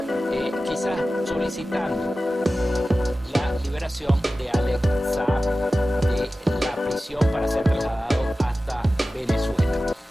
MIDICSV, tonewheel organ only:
0, 0, Header, 1, 2, 480
1, 0, Start_track
1, 0, Key_signature, 2, "minor"
1, 0, Tempo, 594059
1, 67, Time_signature, 4, 2, 24, 8
1, 8023, End_track
2, 0, Start_track
2, 0, Title_t, "Tonewheel organ"
2, 0, Program_c, 0, 16
2, 65, Note_on_c, 0, 55, 87
2, 67, Note_on_c, 0, 59, 83
2, 69, Note_on_c, 0, 64, 79
2, 70, Note_on_c, 0, 71, 97
2, 398, Note_off_c, 0, 55, 0
2, 398, Note_off_c, 0, 59, 0
2, 399, Note_off_c, 0, 64, 0
2, 400, Note_off_c, 0, 71, 0
2, 425, Note_on_c, 0, 55, 70
2, 427, Note_on_c, 0, 59, 65
2, 429, Note_on_c, 0, 64, 65
2, 430, Note_on_c, 0, 71, 78
2, 758, Note_off_c, 0, 55, 0
2, 758, Note_off_c, 0, 59, 0
2, 759, Note_off_c, 0, 64, 0
2, 760, Note_off_c, 0, 71, 0
2, 785, Note_on_c, 0, 55, 75
2, 786, Note_on_c, 0, 59, 65
2, 788, Note_on_c, 0, 64, 66
2, 789, Note_on_c, 0, 71, 78
2, 1007, Note_off_c, 0, 55, 0
2, 1007, Note_off_c, 0, 59, 0
2, 1008, Note_off_c, 0, 64, 0
2, 1009, Note_off_c, 0, 71, 0
2, 1024, Note_on_c, 0, 55, 85
2, 1026, Note_on_c, 0, 59, 78
2, 1028, Note_on_c, 0, 64, 80
2, 1029, Note_on_c, 0, 71, 93
2, 1203, Note_off_c, 0, 55, 0
2, 1204, Note_off_c, 0, 59, 0
2, 1205, Note_off_c, 0, 64, 0
2, 1206, Note_off_c, 0, 71, 0
2, 1385, Note_on_c, 0, 55, 71
2, 1387, Note_on_c, 0, 59, 65
2, 1388, Note_on_c, 0, 64, 61
2, 1390, Note_on_c, 0, 71, 74
2, 1717, Note_off_c, 0, 55, 0
2, 1718, Note_off_c, 0, 59, 0
2, 1719, Note_off_c, 0, 64, 0
2, 1720, Note_off_c, 0, 71, 0
2, 1745, Note_on_c, 0, 55, 75
2, 1747, Note_on_c, 0, 59, 68
2, 1749, Note_on_c, 0, 64, 67
2, 1750, Note_on_c, 0, 71, 82
2, 1967, Note_off_c, 0, 55, 0
2, 1968, Note_off_c, 0, 59, 0
2, 1969, Note_off_c, 0, 64, 0
2, 1970, Note_off_c, 0, 71, 0
2, 1984, Note_on_c, 0, 54, 98
2, 1986, Note_on_c, 0, 59, 88
2, 1988, Note_on_c, 0, 62, 88
2, 1989, Note_on_c, 0, 71, 109
2, 2317, Note_off_c, 0, 54, 0
2, 2318, Note_off_c, 0, 59, 0
2, 2319, Note_off_c, 0, 62, 0
2, 2319, Note_off_c, 0, 71, 0
2, 2345, Note_on_c, 0, 54, 80
2, 2347, Note_on_c, 0, 59, 69
2, 2348, Note_on_c, 0, 62, 68
2, 2350, Note_on_c, 0, 71, 85
2, 2524, Note_off_c, 0, 54, 0
2, 2525, Note_off_c, 0, 59, 0
2, 2525, Note_off_c, 0, 62, 0
2, 2526, Note_off_c, 0, 71, 0
2, 2705, Note_on_c, 0, 54, 81
2, 2706, Note_on_c, 0, 59, 72
2, 2708, Note_on_c, 0, 62, 68
2, 2710, Note_on_c, 0, 71, 86
2, 2883, Note_off_c, 0, 54, 0
2, 2884, Note_off_c, 0, 59, 0
2, 2885, Note_off_c, 0, 62, 0
2, 2886, Note_off_c, 0, 71, 0
2, 3665, Note_on_c, 0, 54, 76
2, 3666, Note_on_c, 0, 59, 71
2, 3668, Note_on_c, 0, 62, 73
2, 3670, Note_on_c, 0, 71, 85
2, 3843, Note_off_c, 0, 54, 0
2, 3844, Note_off_c, 0, 59, 0
2, 3845, Note_off_c, 0, 62, 0
2, 3846, Note_off_c, 0, 71, 0
2, 3906, Note_on_c, 0, 55, 100
2, 3907, Note_on_c, 0, 59, 92
2, 3909, Note_on_c, 0, 62, 88
2, 3911, Note_on_c, 0, 71, 106
2, 4238, Note_off_c, 0, 55, 0
2, 4239, Note_off_c, 0, 59, 0
2, 4239, Note_off_c, 0, 62, 0
2, 4240, Note_off_c, 0, 71, 0
2, 4266, Note_on_c, 0, 55, 76
2, 4268, Note_on_c, 0, 59, 68
2, 4269, Note_on_c, 0, 62, 73
2, 4271, Note_on_c, 0, 71, 88
2, 4598, Note_off_c, 0, 55, 0
2, 4599, Note_off_c, 0, 59, 0
2, 4599, Note_off_c, 0, 62, 0
2, 4600, Note_off_c, 0, 71, 0
2, 4626, Note_on_c, 0, 55, 79
2, 4627, Note_on_c, 0, 59, 73
2, 4629, Note_on_c, 0, 62, 68
2, 4631, Note_on_c, 0, 71, 83
2, 4848, Note_off_c, 0, 55, 0
2, 4848, Note_off_c, 0, 59, 0
2, 4849, Note_off_c, 0, 62, 0
2, 4850, Note_off_c, 0, 71, 0
2, 4865, Note_on_c, 0, 55, 95
2, 4867, Note_on_c, 0, 59, 84
2, 4869, Note_on_c, 0, 62, 87
2, 4870, Note_on_c, 0, 71, 107
2, 5044, Note_off_c, 0, 55, 0
2, 5045, Note_off_c, 0, 59, 0
2, 5045, Note_off_c, 0, 62, 0
2, 5046, Note_off_c, 0, 71, 0
2, 5226, Note_on_c, 0, 55, 76
2, 5227, Note_on_c, 0, 59, 72
2, 5229, Note_on_c, 0, 62, 66
2, 5230, Note_on_c, 0, 71, 81
2, 5404, Note_off_c, 0, 55, 0
2, 5405, Note_off_c, 0, 59, 0
2, 5406, Note_off_c, 0, 62, 0
2, 5406, Note_off_c, 0, 71, 0
2, 5466, Note_on_c, 0, 55, 77
2, 5467, Note_on_c, 0, 59, 72
2, 5469, Note_on_c, 0, 62, 76
2, 5470, Note_on_c, 0, 71, 88
2, 5644, Note_off_c, 0, 55, 0
2, 5645, Note_off_c, 0, 59, 0
2, 5645, Note_off_c, 0, 62, 0
2, 5646, Note_off_c, 0, 71, 0
2, 5825, Note_on_c, 0, 57, 99
2, 5827, Note_on_c, 0, 61, 87
2, 5828, Note_on_c, 0, 64, 90
2, 5830, Note_on_c, 0, 73, 106
2, 6158, Note_off_c, 0, 57, 0
2, 6158, Note_off_c, 0, 61, 0
2, 6159, Note_off_c, 0, 64, 0
2, 6160, Note_off_c, 0, 73, 0
2, 6184, Note_on_c, 0, 57, 76
2, 6186, Note_on_c, 0, 61, 71
2, 6187, Note_on_c, 0, 64, 72
2, 6189, Note_on_c, 0, 73, 89
2, 6363, Note_off_c, 0, 57, 0
2, 6364, Note_off_c, 0, 61, 0
2, 6365, Note_off_c, 0, 64, 0
2, 6366, Note_off_c, 0, 73, 0
2, 6544, Note_on_c, 0, 57, 76
2, 6546, Note_on_c, 0, 61, 70
2, 6548, Note_on_c, 0, 64, 70
2, 6550, Note_on_c, 0, 73, 84
2, 6723, Note_off_c, 0, 57, 0
2, 6724, Note_off_c, 0, 61, 0
2, 6725, Note_off_c, 0, 64, 0
2, 6726, Note_off_c, 0, 73, 0
2, 7505, Note_on_c, 0, 57, 81
2, 7507, Note_on_c, 0, 61, 76
2, 7508, Note_on_c, 0, 64, 74
2, 7510, Note_on_c, 0, 73, 84
2, 7684, Note_off_c, 0, 57, 0
2, 7685, Note_off_c, 0, 61, 0
2, 7685, Note_off_c, 0, 64, 0
2, 7686, Note_off_c, 0, 73, 0
2, 7745, Note_on_c, 0, 55, 102
2, 7746, Note_on_c, 0, 59, 88
2, 7748, Note_on_c, 0, 64, 90
2, 7749, Note_on_c, 0, 71, 108
2, 8023, Note_off_c, 0, 55, 0
2, 8023, Note_off_c, 0, 59, 0
2, 8023, Note_off_c, 0, 64, 0
2, 8023, Note_off_c, 0, 71, 0
2, 8023, End_track
0, 0, End_of_file